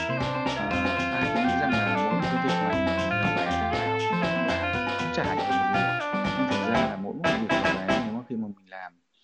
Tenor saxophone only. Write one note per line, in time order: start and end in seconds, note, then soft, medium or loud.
0.00 0.19 E4 loud
0.18 0.56 D4 medium
0.56 1.46 F4 loud
1.44 1.71 G4 loud
1.69 1.96 F4 loud
1.95 2.21 D4 loud
2.19 2.69 C4 loud
2.70 3.07 E4 loud
3.11 3.45 F4 loud
3.46 3.73 G4 loud
3.71 4.24 A4 loud
4.22 4.62 E4 loud
4.63 5.19 F4 medium
5.50 5.73 G4 loud
5.74 6.02 F4 loud
6.00 6.24 D4 loud
6.25 6.65 D4 medium
6.63 6.74 F4 medium
6.74 6.81 E4 loud
7.24 7.31 E4 loud
7.49 7.57 E4 loud
7.65 7.71 E4 loud
7.88 7.95 E4 loud